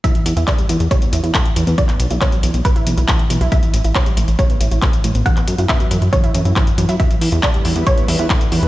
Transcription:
<<
  \new Staff \with { instrumentName = "Synth pluck" } { \time 4/4 \key e \dorian \tempo 4 = 138 e''8. r16 d''8. r16 cis''2 | d''8. r16 cis''8. r16 b'2 | e''8. r16 cis''8. r16 cis''2 | fis''8. r16 e''8. r16 cis''2 |
e''8. r16 d''8. r16 cis''2 | }
  \new Staff \with { instrumentName = "Analog synth pad" } { \time 4/4 \key e \dorian r1 | r1 | r1 | r1 |
<d g b e' b'>1 | }
  \new Staff \with { instrumentName = "Synth pluck" } { \time 4/4 \key e \dorian e16 e16 r16 e'16 a16 g16 e16 r16 g16 b16 e'16 e'16 a16 r16 e16 b16 | e,16 b16 r16 e'16 b16 fis16 e16 r16 e,16 e'16 e16 e'16 e16 r16 e16 e'16 | e16 e16 r16 e'16 a16 g16 e16 r16 g16 b16 e'16 e'16 a16 r16 e16 b16 | e,16 b16 r16 e'16 b16 fis16 e16 r16 e,16 e'16 e16 e'16 e16 r16 e16 e'16 |
e16 e16 r16 e'16 a16 g16 e16 r16 g16 b16 e'16 e'16 a16 r16 e16 b16 | }
  \new Staff \with { instrumentName = "Analog synth bass" } { \clef bass \time 4/4 \key e \dorian r8 e,16 e,16 r8 e,16 e,16 r8 e,16 e,16 r8 e,16 e,16 | r8 b,,16 b,,16 r8 b,,16 b,,16 r8 b,,16 b,,16 r8 b,,16 b,,16 | r8 a,,16 a,,16 r8 a,,16 a,,16 r8 a,,16 a,,16 r8 a,,16 a,,16 | r8 fis,16 fis,16 r8 fis,16 fis,16 r8 fis,16 fis,16 r8 fis,16 fis,16 |
r8 e,16 e,16 r8 e,16 e,16 r8 e,16 e,16 r8 e,16 e,16 | }
  \new DrumStaff \with { instrumentName = "Drums" } \drummode { \time 4/4 <hh bd>16 hh16 hh16 hh16 <hc hh bd>16 hh16 hh16 hh16 <hh bd>16 hh16 hh16 hh16 <hc hh bd>16 hh16 hh16 hh16 | <hh bd>16 <hc hh>16 hh16 hh16 <hc hh bd>16 hh16 hh16 hh16 <hh bd>16 hh16 hh16 hh16 <hc hh bd>16 hh16 hh16 hh16 | <hh bd>16 hh16 hh16 hh16 <hc hh bd>16 hh16 hh16 hh16 <hh bd>16 hh16 hh16 hh16 <hc hh bd>16 hh16 hh16 hh16 | <hh bd>16 <hc hh>16 hh16 hh16 <hc hh bd>16 hh16 hh16 hh16 <hh bd>16 hh16 hh16 hh16 <hc hh bd>16 hh16 hh16 hh16 |
<hh bd>16 hh16 hho16 hh16 <hc hh bd>16 hh16 hho16 hh16 <hh bd>16 hh16 hho16 hh16 <hc hh bd>16 hh16 hho16 hh16 | }
>>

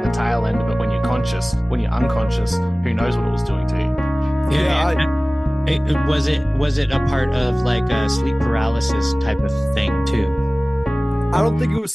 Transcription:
<<
  \new Staff \with { instrumentName = "Flugelhorn" } { \time 4/4 \key ais \phrygian \tempo 4 = 61 gis'16 ais'16 cis''4 r8 cis''16 ais'16 ais'8 gis'8 dis'8~ | dis'2~ dis'8. r16 eis'16 gis'16 fis'8 | gis'16 ais'16 ais'4 cis''8 ais'4 gis'8. r16 | }
  \new Staff \with { instrumentName = "Upright piano" } { \time 4/4 \key ais \phrygian ais8 ais8 ais4 ais4 ais4 | cis'8 cis'8 cis'4 cis'4 cis'4 | cis'8 cis'8 cis'4 cis'4 cis'8 dis8 | }
  \new Staff \with { instrumentName = "Fingered electric bass" } { \clef bass \time 4/4 \key ais \phrygian ais,,4. ais,,4 eis,8 ais,,8 b,,8 | cis,4. cis,4 gis,,8 eis,,8 b,,8 | cis,4. cis,4 cis,8 ais,,8 dis,8 | }
>>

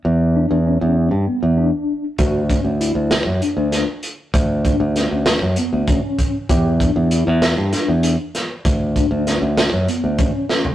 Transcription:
<<
  \new Staff \with { instrumentName = "Tine electric piano" } { \time 7/8 \key d \major \tempo 4 = 98 r8 d'8 cis'4 b8 d'4 | fis'8 cis'8 e'4 d'4 r8 | r8 d'8 cis'4 b8 cis'4 | g'8 d'8 e'4 d'4 r8 |
r8 d'8 cis'4 b8 cis'4 | }
  \new Staff \with { instrumentName = "Fingered electric bass" } { \clef bass \time 7/8 \key d \major e,8. e,8 e,8 g,16 r16 e,8 r8. | d,8. d,8 d,8 fis,16 r16 d,8 r8. | d,8. d,8 d,8 fis,16 r16 d,8 r8. | e,8. e,8 e,8 g,16 r16 e,8 r8. |
d,8. d,8 d,8 fis,16 r16 d,8 r8. | }
  \new DrumStaff \with { instrumentName = "Drums" } \drummode { \time 7/8 r4. r4 r4 | <hh bd>8 <hh bd>8 hh8 <hh sn>8 hh8 <hh sn>8 hh8 | <hh bd>8 <hh bd>8 <hh sn>8 <hh sn>8 hh8 <hh bd>8 <hh bd>8 | <hh bd>8 <hh bd>8 hh8 <hh sn>8 <hh sn>8 hh8 <hh sn>8 |
<hh bd>8 <hh bd>8 <hh sn>8 <hh sn>8 hh8 <hh bd>8 sn16 tomfh16 | }
>>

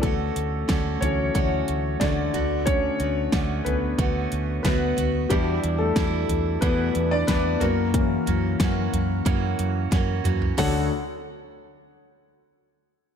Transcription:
<<
  \new Staff \with { instrumentName = "Grand piano" } { \time 4/4 \key d \major \tempo 4 = 91 <a a'>4. <cis' cis''>4 r8 <d d''>4 | cis''4 r8 <b b'>4. <b b'>4 | g'8. <a a'>4~ <a a'>16 <b b'>8. <d' d''>16 <b b'>8 <ais ais'>8~ | <ais ais'>2. r4 |
<d' a' cis'' fis''>8 r2. r8 | }
  \new Staff \with { instrumentName = "Grand piano" } { \time 4/4 \key d \major r4. <e fis a>2 r8 | <d a cis'>4. <d a cis'>8 r2 | <g d' fis'>2.~ <g d' fis'>8 r8 | <e ais cis'>8 r2. r8 |
d,8 r2. r8 | }
  \new Staff \with { instrumentName = "Steel-string acoustic guitar" } { \time 4/4 \key d \major <d a cis' fis'>4 <d a cis' fis'>4 <d a cis' fis'>4 <d a cis' fis'>8 <d a b fis'>8~ | <d a b fis'>8 <a b fis'>8 <d a b fis'>4 <d a b fis'>4 <d a b fis'>8 <a b fis'>8 | <e, b, e g d' e'>4 <e g d' e'>4 <e, b, e g d' e'>4 <e g d' e'>8 <fis, cis e ais cis' fis'>8~ | <fis, cis e ais cis' fis'>8 <e ais cis' fis'>8 <e ais cis' fis'>4 <fis, cis e ais cis' fis'>4 <e ais cis' fis'>8 <e ais cis' fis'>8 |
<d a cis' fis'>8 r2. r8 | }
  \new Staff \with { instrumentName = "Fingered electric bass" } { \clef bass \time 4/4 \key d \major d,8 d,8 d,8 d,8 d,8 d,8 d,8 d,8~ | d,8 d,8 d,8 d,8 d,8 d,8 d,8 d,8 | e,8 e,8 e,8 e,8 e,8 e,8 e,8 fis,8~ | fis,8 fis,8 fis,8 fis,8 fis,8 fis,8 fis,8 fis,8 |
d,8 r2. r8 | }
  \new DrumStaff \with { instrumentName = "Drums" } \drummode { \time 4/4 <hh bd>8 hh8 <hh bd sn>8 <hh tomfh>8 <hh bd>8 hh8 <hh bd sn>8 <hh tomfh>8 | <hh bd>8 hh8 <hh bd sn>8 <hh tomfh>8 <hh bd>8 hh8 <hh bd sn>8 <hh tomfh>8 | <hh bd>8 hh8 <hh bd sn>8 <hh tomfh>8 <hh bd>8 hh8 <hh bd sn>8 <hh tomfh>8 | <hh bd>8 <hh tomfh>8 <hh bd sn>8 <hh tomfh>8 <hh bd>8 hh8 <hh bd sn>8 <hh toml>16 tomfh16 |
<hho bd sn>4 r4 r4 r4 | }
>>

